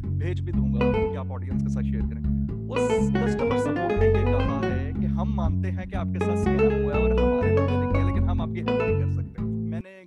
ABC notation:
X:1
M:4/4
L:1/8
Q:"Swing" 1/4=244
K:F#m
V:1 name="Hollow-body jazz guitar"
z6 B A | z8 | z6 B A | z F G ^A B D ^E G |
A G B ^B c F z2 | z8 | z2 G2 F A G2 | A2 B2 A c B2 |
c2 z4 B A | z8 |]
V:2 name="Trombone"
z6 B, A, | z8 | z6 B, A, | z F, G, ^A, B, D, ^E, G, |
A, G, B, ^B, C F, z2 | z8 | z2 G,2 F, A, G,2 | A,2 B,2 A, C B,2 |
C2 z4 B, A, | z8 |]
V:3 name="Upright bass" clef=bass
F,,,4 C,,3 =G,, | F,,4 C,,4 | D,,2 C,,2 A,,,4 | C,,3 B,,, G,,,4 |
F,,,4 A,,,2 ^E,,,2 | C,,4 F,,3 z | F,,4 C,,4 | B,,,3 z F,,,4 |
F,,,2 ^E,,,2 A,,,4 | F,,,3 z A,,,4 |]